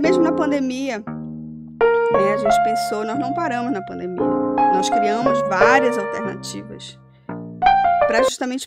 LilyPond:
<<
  \new Staff \with { instrumentName = "Grand piano" } { \time 12/8 \key bes \mixolydian \tempo 4. = 58 r2 r8 bes'8 des''8 <e'' f''>2~ <e'' f''>8~ | <e'' f''>8 aes''8 f''8 des''8 <bes' d''>4 r2 <ges'' g''>16 f''16 d''16 c''16 | }
  \new Staff \with { instrumentName = "Grand piano" } { \clef bass \time 12/8 \key bes \mixolydian <d aes c'>8 r1 r4. | <d aes c'>4. r1 r8 | }
  \new Staff \with { instrumentName = "Fingered electric bass" } { \clef bass \time 12/8 \key bes \mixolydian f,4. ees,4. d,4. c,4. | bes,,4. d,4. c,4. bes,,4. | }
>>